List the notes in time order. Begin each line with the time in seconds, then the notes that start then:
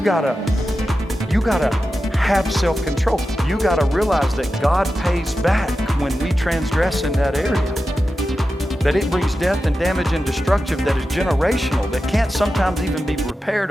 Already playing: riser
0.06 D4
0.26 D4
0.47 A3 E4, kick, closed hi-hat, crash, impact, cabasa
0.58 A1 B3 A4, closed hi-hat, cabasa
0.68 A1 A3, cross-stick, open hi-hat, cabasa
0.79 A1 A3 C4, closed hi-hat, cabasa
0.84 E5
0.89 E4, kick, clap, closed hi-hat, cabasa
0.99 A1 A3, closed hi-hat, cabasa
1.10 A1 B3, cross-stick, open hi-hat, cabasa
1.20 A2 A3, closed hi-hat, cabasa
1.31 A3, kick, closed hi-hat, cabasa
1.41 A1, cross-stick, closed hi-hat, cabasa
1.51 A1 B3 C4, open hi-hat, cabasa
1.62 A1 A3, closed hi-hat, cabasa
1.72 E4, kick, clap, closed hi-hat, cabasa
1.83 A1 D4, cross-stick, closed hi-hat, cabasa
1.93 A1 B3, open hi-hat, cabasa
2.03 A1 A3, closed hi-hat, cabasa
2.14 E4, kick, closed hi-hat, cabasa
2.24 A1 A3, cross-stick, closed hi-hat, cabasa
2.35 A1 B3, open hi-hat, cabasa
2.45 A1 A3 G4, closed hi-hat, cabasa
2.56 E4, kick, cross-stick, clap, closed hi-hat, cabasa
2.66 A1 B3, open hi-hat, cabasa
2.76 A1 B3, open hi-hat, cabasa
2.87 A1 B3 E4, closed hi-hat, cabasa
2.97 A3, kick, cross-stick, closed hi-hat, cabasa
3.08 A1 E4, closed hi-hat, cabasa
3.18 A1 B3 G4, open hi-hat, cabasa
3.29 A1 A3, closed hi-hat, cabasa
3.39 A3, kick, cross-stick, clap, closed hi-hat, cabasa
3.49 A1 A4, closed hi-hat, cabasa
3.60 B1 A3, open hi-hat, cabasa
3.70 A1 B3, cross-stick, closed hi-hat, cabasa
3.80 A3 D4, kick, closed hi-hat, cabasa
3.91 A1 B3, closed hi-hat, cabasa
4.02 A1 A3, open hi-hat, cabasa
4.12 A1 A3 E4, cross-stick, closed hi-hat, cabasa
4.22 E4, kick, clap, closed hi-hat, cabasa
4.32 A1 A3, closed hi-hat, cabasa
4.43 A1 B3, open hi-hat, cabasa
4.49 D5
4.54 A2 A3 D4, cross-stick, closed hi-hat, cabasa
4.64 A3, kick, closed hi-hat, cabasa
4.74 A1, closed hi-hat, cabasa
4.85 A1 B3 E4, cross-stick, open hi-hat, cabasa
4.95 A1 A3, closed hi-hat, cabasa
5.06 E4, kick, clap, closed hi-hat, cabasa
5.16 A1 G4, closed hi-hat, cabasa
5.26 A1 B3, cross-stick, open hi-hat, cabasa
5.37 A1 A3, closed hi-hat, cabasa
5.47 C4, kick, closed hi-hat, cabasa
5.58 A1 A3, closed hi-hat, cabasa
5.68 A1 B3, cross-stick, open hi-hat, cabasa
5.78 A1 A3 E4, closed hi-hat, cabasa
5.89 E4, kick, clap, closed hi-hat, cabasa
5.99 A1 B3, cross-stick, open hi-hat, cabasa
6.10 A1 B3, open hi-hat, cabasa
6.20 A1 B3 D4, closed hi-hat, cabasa
6.31 A3, kick, closed hi-hat, cabasa
6.41 A1 E4, cross-stick, closed hi-hat, cabasa
6.51 A1 A3 B3, open hi-hat, cabasa
6.62 A1 A3, closed hi-hat, cabasa
6.72 A3, kick, clap, closed hi-hat, cabasa
6.82 A1 A3, cross-stick, closed hi-hat, cabasa
6.93 A1 G3, open hi-hat, cabasa
7.03 A1 A3, closed hi-hat, cabasa
7.14 C4 D4, kick, closed hi-hat, cabasa
7.24 C2 D4 G4, closed hi-hat, cabasa
7.35 C2 C4 G5, cross-stick, open hi-hat, cabasa
7.45 C2 C4 G4, closed hi-hat, cabasa
7.55 G4, kick, clap, closed hi-hat, cabasa
7.60 C5
7.66 C2 C4, closed hi-hat, cabasa
7.76 C2 D4, cross-stick, open hi-hat, cabasa
7.87 G1 C4 D4, closed hi-hat, cabasa
7.97 C4, kick, closed hi-hat, cabasa
8.08 C2, cross-stick, closed hi-hat, cabasa
8.18 C2 D4 G4, open hi-hat, cabasa
8.28 C2 C4, closed hi-hat, cabasa
8.39 G4, kick, clap, closed hi-hat, cabasa
8.49 C2 G4, cross-stick, closed hi-hat, cabasa
8.60 C2 D4, open hi-hat, cabasa
8.70 C2 C4 D4, closed hi-hat, cabasa
8.81 C4, kick, closed hi-hat, cabasa
8.91 C2 C4, cross-stick, closed hi-hat, cabasa
9.01 C2 C4 D4, open hi-hat, cabasa
9.12 C2 C4 E4, closed hi-hat, cabasa
9.22 G4, kick, cross-stick, clap, closed hi-hat, cabasa
9.32 C2 D4, open hi-hat, cabasa
9.43 C2 D4, open hi-hat, cabasa
9.54 C2 C4 D4, closed hi-hat, cabasa
9.64 C4, kick, cross-stick, closed hi-hat, cabasa
9.74 C2 G4, closed hi-hat, cabasa
9.85 C2 D4 E4, open hi-hat, cabasa
9.95 C2 C4, closed hi-hat, cabasa
10.06 C4, kick, cross-stick, clap, closed hi-hat, cabasa
10.16 C2 G4, closed hi-hat, cabasa
10.27 D2 C4, open hi-hat, cabasa
10.37 C2 D4, cross-stick, closed hi-hat, cabasa
10.47 C4, kick, closed hi-hat, cabasa
10.58 C2 D4, closed hi-hat, cabasa
10.68 C2 C4, open hi-hat, cabasa
10.79 C2 C4 E4, cross-stick, closed hi-hat, cabasa
10.89 G4, kick, clap, closed hi-hat, cabasa
10.99 C2 C4, closed hi-hat, cabasa
11.08 C2 D4 B4, open hi-hat, cabasa
11.20 G1 C4, cross-stick, closed hi-hat, cabasa
11.31 C4, kick, closed hi-hat, cabasa
11.41 C2, closed hi-hat, cabasa
11.51 C2 D4 E4, cross-stick, open hi-hat, cabasa
11.62 C2 C4, closed hi-hat, cabasa
11.72 G4, kick, clap, closed hi-hat, cabasa
11.83 C2 G4, closed hi-hat, cabasa
11.93 C2 D4, cross-stick, open hi-hat, cabasa
12.04 C2 C4, closed hi-hat, cabasa
12.14 B3, kick, closed hi-hat, cabasa
12.24 C2 C4, closed hi-hat, cabasa
12.35 C2 D4, cross-stick, open hi-hat, cabasa
12.45 C2 C4 D4, closed hi-hat, cabasa
12.56 G4, kick, clap, closed hi-hat, cabasa
12.66 C2 D4, cross-stick, open hi-hat, cabasa
12.76 C2 D4, open hi-hat, cabasa
12.87 C2 C4 D4, closed hi-hat, cabasa
12.97 C4, closed hi-hat, cabasa
13.08 C2 G4, cross-stick, closed hi-hat, cabasa
13.18 G1 B3 D4, open hi-hat, cabasa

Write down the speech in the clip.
got to you got to have self-control. You got to realize that God pays back when we transgress in that area that it brings death and damage and destructive that is generational, that can't sometimes even be repaired